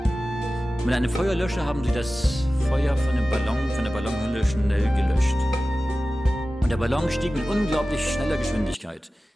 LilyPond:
<<
  \new Staff \with { instrumentName = "Violin" } { \time 6/8 \key c \dorian \tempo 4. = 55 a''4 r2 | r8 d''8 ees''4. ees''8 | r8 g''8 bes''4. bes''8 | r8 c''8 ees''8 d''4. | }
  \new Staff \with { instrumentName = "Grand piano" } { \time 6/8 \key c \dorian <f bes f'>8 bes8 f'8 bes8 <f' bes''>8 <bes d''>8 | c'8 g'8 c'8 g'8 c'8 g'8 | g8 c'8 g'8 c'8 g'8 c'8 | f8 ees'8 a'8 ees'8 c'8 ees'8 | }
  \new Staff \with { instrumentName = "Clean electric guitar" } { \time 6/8 \key c \dorian <a d' f'>8 a8 d'8 a8 d'8 f'8 | ees8 bes8 c'8 bes8 c'8 g'8 | ees8 bes8 c'8 bes8 c'8 g'8 | ees8 a8 c'8 a8 c'8 f'8 | }
  \new Staff \with { instrumentName = "Upright bass" } { \clef bass \time 6/8 \key c \dorian bes,,2. | c,2. | c,2. | f,,2. | }
  \new DrumStaff \with { instrumentName = "Drums" } \drummode { \time 6/8 <hh bd>8 hh8 <hh ss>8 <hh ss>8 hh8 <hh bd>8 | <hh bd>8 hh8 hh8 <hh ss>8 hh8 hh8 | <hh bd>8 hh8 <hh bd>8 <hh ss>8 hh8 <hh bd>8 | <hh bd>8 hh8 <hh ss>8 <hh ss>8 hh8 hh8 | }
>>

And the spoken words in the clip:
Mit einem Feuerlöscher haben sie das Feuer von dem Ballon, von der Ballonhülle schnell gelöscht. Und der Ballon stieg mit unglaublich schneller Geschwindigkeit